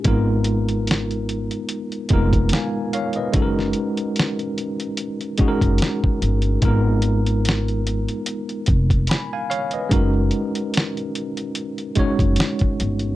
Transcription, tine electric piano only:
0.04 1.08 G#3 medium
0.04 1.08 B3 medium
0.04 1.09 D#4 medium
0.04 1.09 F4 medium
0.04 1.09 A#4 medium
2.10 2.87 G#3 medium
2.10 2.87 B3 medium
2.10 2.88 D#4 medium
2.10 2.88 F4 medium
2.10 2.53 A#4 medium
2.53 2.92 F5 soft
2.53 2.91 G#5 medium
2.93 3.15 C#5 medium
2.93 3.15 F5 medium
3.16 3.55 B4 soft
3.16 3.55 D#5 medium
3.32 4.36 G#3 medium
3.32 4.37 C#4 medium
3.32 4.37 D#4 medium
3.32 4.37 F#4 medium
3.32 3.42 A4 medium
3.42 4.41 A#4 medium
5.38 6.15 G#3 medium
5.38 6.16 C#4 medium
5.38 6.16 D#4 medium
5.38 6.17 F#4 medium
5.38 5.48 G#4 medium
5.48 6.20 A#4 medium
6.62 7.65 G#3 medium
6.62 7.66 B3 medium
6.62 7.66 D#4 medium
6.62 7.66 F4 medium
6.62 7.67 A#4 medium
9.09 9.31 G#5 soft
9.09 9.31 B5 medium
9.33 9.49 F5 medium
9.33 9.50 G#5 medium
9.50 9.72 C#5 medium
9.50 9.72 F5 medium
9.73 10.13 B4 soft
9.73 10.12 D#5 medium
9.89 10.93 G#3 medium
9.89 10.94 C#4 medium
9.89 10.94 D#4 medium
9.89 10.95 F#4 medium
9.89 10.95 A#4 medium
11.96 12.73 G#3 medium
11.96 12.73 C#4 medium
11.96 12.74 D#4 medium
11.96 12.74 F#4 medium
11.96 12.74 C#5 medium

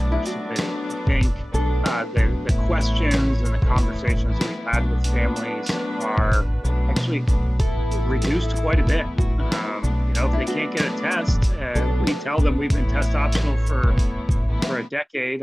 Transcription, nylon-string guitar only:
0.12 0.24 E4 medium
0.27 1.50 F#4 medium
1.54 2.46 A4 medium
7.60 8.20 A4 loud
8.23 8.40 F#4 medium
8.42 8.52 E4 medium
8.54 9.15 E4 medium
9.18 9.66 F#4 loud
10.33 10.46 E4 medium
10.48 11.71 F#4 medium
11.76 12.67 A4 medium

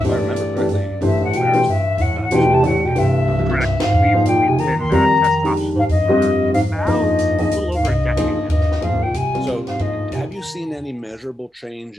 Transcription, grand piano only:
0.05 0.53 E3 medium
0.05 0.53 A3 soft
0.05 0.53 D4 soft
0.05 0.53 G4 soft
0.05 0.53 C5 medium
0.57 0.68 E3 medium
0.57 0.68 A3 medium
0.57 0.68 D4 medium
0.57 0.68 G4 medium
0.57 0.68 D5 medium
1.01 1.50 E3 medium
1.01 1.50 A3 soft
1.01 1.50 D4 medium
1.01 1.50 G4 soft
1.01 1.50 C5 medium
1.53 1.64 E3 medium
1.53 1.65 A3 soft
1.53 1.65 D4 soft
1.53 1.65 G4 medium
1.53 1.65 C5 medium
2.32 2.61 E3 medium
2.32 2.61 A3 medium
2.32 2.62 D4 medium
2.32 2.62 G4 medium
2.32 2.63 C5 medium
2.63 2.81 E3 medium
2.63 2.81 A3 medium
2.63 2.81 D4 soft
2.63 2.81 G4 medium
2.63 2.81 D5 medium
2.95 3.44 E3 soft
2.95 3.44 A3 soft
2.95 3.44 D4 soft
2.95 3.44 G4 soft
2.95 3.45 C5 medium
4.14 4.56 F3 medium
4.14 4.56 A#3 medium
4.14 4.56 D#4 medium
4.14 4.56 G#4 medium
4.14 4.56 C5 medium
4.91 5.09 G3 medium
4.91 5.09 C4 medium
4.91 5.10 F4 medium
4.91 5.10 A#4 medium
4.91 5.10 D5 medium
5.44 5.86 D#3 medium
5.44 5.86 G#3 soft
5.44 5.86 D4 medium
5.44 5.86 G4 soft
5.44 5.86 A#4 medium
6.09 6.51 G3 medium
6.09 6.51 C4 medium
6.09 6.51 F4 medium
6.09 6.51 A#4 medium
6.09 6.52 D#5 medium
6.87 7.35 F3 medium
6.87 7.35 A#3 medium
6.87 7.35 D#4 medium
6.87 7.35 G#4 medium
6.87 7.35 C5 medium
7.39 7.50 F3 medium
7.39 7.50 A#3 medium
7.39 7.50 D#4 medium
7.39 7.50 G#4 medium
7.39 7.50 D#5 medium
8.17 8.35 F3 medium
8.17 8.35 A#3 medium
8.17 8.35 D#4 medium
8.17 8.35 G#4 medium
8.17 8.35 C5 medium
8.81 8.99 F3 medium
8.81 8.99 A#3 medium
8.81 8.99 D#4 soft
8.81 9.00 G#4 medium
8.81 9.00 C5 medium
9.34 9.77 G3 medium
9.34 9.77 C4 medium
9.34 9.77 F4 medium
9.34 9.77 A#4 medium
9.34 9.77 D5 medium
9.79 10.28 F3 medium
9.79 10.28 A#3 soft
9.79 10.28 D#4 medium
9.79 10.28 G#4 medium
9.79 10.28 C5 medium
10.96 11.39 D#3 medium
10.96 11.39 G3 soft
10.96 11.39 G#3 soft
10.96 11.39 D4 medium
10.96 11.39 A#4 medium

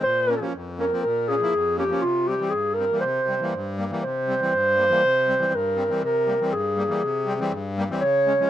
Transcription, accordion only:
0.03 0.40 A#2 medium
0.28 0.34 A#3 medium
0.28 0.35 C#4 medium
0.40 0.53 F3 medium
0.40 0.53 A#3 medium
0.40 0.53 C#4 medium
0.54 0.91 F2 medium
0.78 0.84 A#3 medium
0.78 0.85 C#4 medium
0.92 1.03 F3 medium
0.92 1.04 A#3 medium
0.92 1.04 C4 medium
1.04 1.41 A#2 medium
1.29 1.35 A#3 medium
1.29 1.35 C#4 medium
1.41 1.53 F3 medium
1.41 1.53 A#3 medium
1.41 1.54 E4 medium
1.53 1.90 F2 medium
1.77 1.84 A#3 medium
1.77 1.84 C#4 medium
1.89 2.02 F3 medium
1.89 2.03 A#3 soft
1.89 2.03 C#4 medium
2.03 2.40 C3 medium
2.28 2.34 G3 medium
2.28 2.35 C4 medium
2.39 2.52 E3 medium
2.39 2.53 G3 soft
2.39 2.53 C4 medium
2.52 2.90 G2 medium
2.78 2.84 G3 medium
2.78 2.85 C4 medium
2.90 3.03 E3 medium
2.90 3.04 G3 soft
2.90 3.04 A#3 medium
3.03 3.40 C3 medium
3.28 3.34 G3 medium
3.28 3.35 C4 medium
3.40 3.53 E3 medium
3.40 3.54 G3 medium
3.40 3.54 A#3 medium
3.54 3.91 G2 medium
3.78 3.84 G3 medium
3.78 3.85 A#3 medium
3.90 4.03 E3 medium
3.90 4.03 G3 medium
3.90 4.04 A#3 medium
4.03 4.40 C3 medium
4.28 4.34 G3 medium
4.28 4.35 C4 medium
4.40 4.53 E3 medium
4.40 4.53 G3 medium
4.40 4.54 C4 medium
4.53 4.90 G2 medium
4.77 4.84 G3 medium
4.77 4.85 A#3 medium
4.89 5.02 E3 medium
4.89 5.03 G3 medium
4.89 5.03 A#3 medium
5.03 5.40 C3 medium
5.28 5.34 G3 medium
5.28 5.35 C4 medium
5.39 5.52 E3 medium
5.39 5.52 G3 medium
5.39 5.53 C4 medium
5.52 5.90 G2 medium
5.76 5.83 G3 medium
5.76 5.84 C4 medium
5.89 6.02 E3 medium
5.89 6.02 G3 medium
5.89 6.02 C4 medium
6.03 6.40 C3 medium
6.26 6.33 G3 medium
6.26 6.34 A#3 medium
6.40 6.53 E3 medium
6.40 6.53 G3 medium
6.40 6.53 C4 medium
6.52 6.89 G2 medium
6.76 6.83 G3 medium
6.76 6.84 A#3 medium
6.88 7.01 E3 medium
6.88 7.02 G3 medium
6.88 7.02 A#3 medium
7.02 7.39 C3 medium
7.26 7.33 G3 medium
7.26 7.34 C4 medium
7.39 7.52 E3 medium
7.39 7.52 G3 medium
7.39 7.52 C4 medium
7.52 7.89 G2 medium
7.78 7.84 G3 medium
7.78 7.84 A#3 loud
7.90 8.02 E3 medium
7.90 8.02 G3 medium
7.90 8.03 C4 medium
8.02 8.39 C#3 medium
8.26 8.33 G#3 medium
8.26 8.33 C#4 medium
8.39 8.49 F3 medium
8.39 8.49 G#3 soft
8.39 8.49 C#4 medium

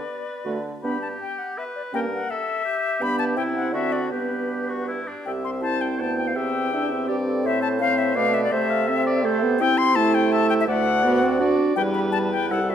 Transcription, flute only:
0.00 0.62 D5 medium
0.83 1.00 B5 medium
1.02 1.08 A5 medium
1.21 1.40 G5 medium
1.38 1.57 F#5 medium
1.58 1.64 E5 medium
1.76 1.82 D5 medium
1.94 2.00 G5 medium
2.13 2.32 F#5 medium
2.30 3.03 E5 loud
3.02 3.18 B5 loud
3.19 3.25 A5 loud
3.36 3.42 G5 loud
3.55 3.73 F#5 medium
3.74 3.94 E5 medium
3.92 4.11 D5 medium
4.12 5.06 B4 medium
5.25 5.31 G5 medium
5.44 5.50 C6 medium
5.62 5.83 A5 loud
5.81 5.98 G5 medium
5.99 6.17 A5 medium
6.18 6.29 G5 medium
6.27 6.37 F5 medium
6.35 7.19 G5 loud
7.45 7.61 E5 loud
7.62 7.68 A5 loud
7.80 8.00 F5 loud
7.98 8.16 E5 loud
8.15 8.35 F5 loud
8.34 8.43 E5 loud
8.44 8.53 D5 loud
8.52 9.43 E5 loud
9.60 9.79 G5 loud
9.78 9.97 C6 loud
9.96 10.16 A5 loud
10.14 10.34 G5 loud
10.32 10.49 A5 loud
10.50 10.54 G5 loud
10.61 10.64 E5 loud
10.67 11.57 F#5 loud
11.76 11.82 G5 loud
11.94 12.00 B5 medium
12.12 12.18 A5 loud
12.31 12.50 G5 loud
12.50 12.71 F#5 loud
12.70 12.74 E5 medium

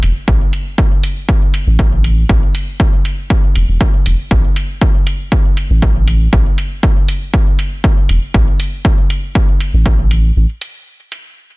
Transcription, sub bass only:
0.03 0.12 E1 medium
0.28 0.37 A1 loud
1.67 2.24 A1 loud
2.29 2.38 A1 loud
3.55 3.65 E1 medium
3.68 3.77 E1 medium
4.06 4.15 E1 medium
4.31 4.40 A1 medium
5.70 6.27 A1 loud
6.33 6.42 A1 loud
8.09 8.18 E1 medium
8.34 8.43 A1 loud
9.73 10.30 A1 loud
10.36 10.45 A1 loud

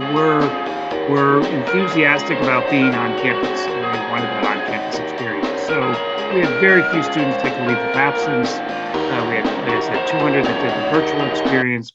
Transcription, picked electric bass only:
0.00 0.17 C#2 medium
0.17 0.38 D#2 medium
0.42 0.63 F2 medium
0.67 0.88 D#2 medium
0.91 1.13 D#2 medium
1.29 1.61 D#2 medium
1.67 2.10 A#1 medium
2.17 2.60 C#2 medium
2.68 2.89 F#1 medium
2.92 3.14 G#1 loud
3.30 3.62 G#1 medium
3.68 4.11 A#1 medium
4.18 4.50 C2 medium
4.68 4.89 G#1 medium
4.93 5.14 D#2 loud
5.31 5.63 D#2 medium
5.68 6.18 A#1 medium
6.18 6.61 C#2 medium
6.69 6.90 C2 medium
6.94 7.15 C#2 loud
7.31 7.63 C#2 medium
7.69 7.90 F2 medium
7.94 8.15 A#1 medium
8.19 8.40 G#1 medium
8.44 8.65 F#1 medium
8.69 8.90 G#1 medium
8.94 9.26 D#2 loud
9.31 9.42 C2 medium
9.44 9.66 C#2 loud
9.69 9.91 D#2 medium
9.94 10.15 A#1 medium
10.20 10.41 A#2 medium
10.45 10.66 F#2 loud
10.70 10.91 C#2 medium
10.94 11.26 D#2 loud
11.33 11.43 D#2 loud
11.46 11.63 F2 medium

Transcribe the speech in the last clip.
were were enthusiastic about being on campus and they wanted that on campus experience. So we had very few students take a leave of absence. Uh, we had, like I said, 200 that did the virtual experience,